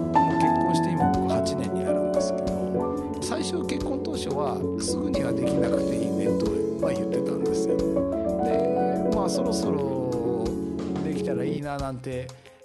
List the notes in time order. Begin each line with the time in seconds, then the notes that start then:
Already playing: F#1 F#2 E3 B3 E4 E5
0.03 E4
0.15 C#4 A5
0.31 E4
0.42 B3 G#5
0.58 E4
0.73 E3
0.86 E4
1.00 F#1 F#2 F#5
1.15 F#4
1.30 A3 E5
1.44 F#4
1.58 F#3
1.71 F#4
1.87 D4 D5
2.02 F#4
2.16 A3 C#5
2.32 F#4
2.45 F#3
2.61 F#4
2.74 F#1 F#2 B4 F#5
2.79 A5 D6
2.93 D4
3.08 A3
3.22 F#4
3.38 F#3
3.53 F#4
3.69 D4
3.82 F#4
4.00 A3
4.14 F#4
4.28 F#3 G#4
4.45 F#4
4.60 F#2 A4
4.74 A3 E4
4.88 F#3 B4
5.03 A3 E4
5.14 C#3 C#5
5.29 A3 E4
5.42 F#3 D5
5.57 A3 E4 B4
5.73 C#3 C#5
5.86 A3 E4
6.01 F#3
6.14 A3 E4
6.26 F#2 B4
6.40 A3 E4 G#4
6.54 C#3 A4
6.69 A3 E4
6.83 F#3 C#5
6.98 A3 E4
7.12 C#3 B4
7.25 A3 E4
7.40 F#3 A4
7.55 A3 E4
7.69 C#3 B4
7.83 A3 E4
7.96 F#2 C#5
8.12 A3 E4 E5
8.24 F#3 D5
8.39 A3 E4 F#5
8.51 C#3 E5
8.66 A3 E4
8.76 F#3 F#5
8.94 A3 E4
9.05 C#3 B4
9.20 A3 E4
9.35 F#3 C#5
9.51 A3 E4
9.64 F#2 G#4
9.82 A3 E4
9.97 C#3
10.11 A3 E4
10.24 F#3 F#4
10.42 A3 E4
10.55 C#3
10.72 A3 E4
10.87 F#3
11.03 A3 E4
11.15 C#3 G#4
11.30 A3 E4
11.45 B1 A4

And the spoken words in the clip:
もう結婚して今僕8年になるんですけど 最初結婚当初はすぐにはできなくていいねとは言ってたんですよ。でまあそろそろできたらいいななんて